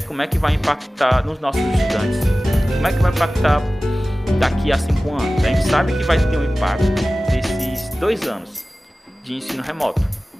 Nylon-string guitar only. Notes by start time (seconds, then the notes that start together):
1.54 G3 B3 F#4 A4
1.99 B3 F#4 A4
2.44 F3 A3 E4 G4
2.67 C4 G4 A#4
3.36 G3 B3 F#4 A4
3.81 B3 F#4 A4
4.27 E3 G3 D4 F#4
4.50 G3 C#4 F4
5.19 D3 F#3 C4 E4
5.64 F#3 C4 E4
6.10 B2 A3 D#4 G4
6.79 G3 D4 F#4
7.01 E3
7.47 G3 C#4 F#4
7.92 D3 F#3 C4 E4
8.38 B3 F#4 A4
8.60 B3 F#4 A4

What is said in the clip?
como é que vai impactar nos nossos estudantes, como é que vai impactar daqui a cinco anos. A gente sabe que vai ter um impacto desses dois anos de ensino remoto.